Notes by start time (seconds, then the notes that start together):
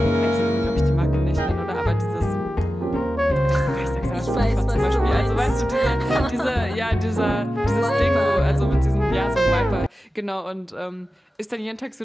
Already playing: C#3 E3 G#3 A#3 C#4 E4 A#4
0.03 F#2 E3 G#3 A#3 C#4 D#4
0.39 F#2 E3 A#3 D#4
0.63 G2
0.75 C#2 F#2 E3 A#3 D#4
1.00 E3 G#3 A#3 C#4 D#4
1.13 F#2 E3 A#3 D#4
1.36 E2 G#4 A#4 D#5 G5
1.48 F2 D#3 F3 G#3 A#3 D#4 F4 G4 G#4
1.73 A#4
1.85 G#2 F3 A#3 D#4 G#4
2.20 G2 F3 A#3 D#4 G4 G#4
2.45 muted upright bass stroke
2.57 F2 F3 A#3 D#4 G#4
2.81 F3 A#3 C4 C#4 G4
2.92 D#2 D#3 G3 C4 C#4 F4 G4 A#4 C5
3.17 C#5
3.30 C#2 D#3 C#4 G4 C5
3.66 C2 D#3 C#4 G4 A#4 C5
4.02 A#1 D#3 C#4 G4 C5
4.27 G#3 A#3 C4 D#4 G4
4.38 G#1 C3 G#3 A#3 C4 G4 A#4
4.75 C2 G#3 C4 G4 G#4 A#4
4.98 G#3 A#3 C4 D#4 F#4 G4
5.11 G#1 G#3 C4 G4 A#4
5.35 G#4
5.47 A#1 G#3 C4 G4 A#4
5.71 C5, muted upright bass stroke
5.83 C2 C3 A#3 D#4 F#4
5.87 D#4 F#4 A#4
6.08 D#3 A#3 C4 D4 F#4 D#5
6.19 D#2 C3 A#3 D#4 F#4
6.55 F2 D#3 F3 A3 D#4 F4 F#4
6.91 F#2 F3 A3 D#4 F#4
7.16 F3 A#3 C4 C#4 G#4
7.28 A#2 C#3 G#3 A#3 C#4 F4
7.56 G#4
7.64 G#2 A#2 G#3 C#4 F4 A#4
7.89 C#5
8.01 F2 A#2 G#3 C#4 F4
8.37 C#2 A#2 G#3 C#4 F4
8.61 G3 A#3 C4 E4 G4
8.72 C2 C3 G3 A#3 E4 G4
8.99 G#4
9.09 A#1 C3 A#3 E4 G4
9.13 A#4
9.36 C5
9.46 G#1 C3 A#3 E4 G4
9.70 G3 A#3 C4 E4 G4
9.81 G1 C3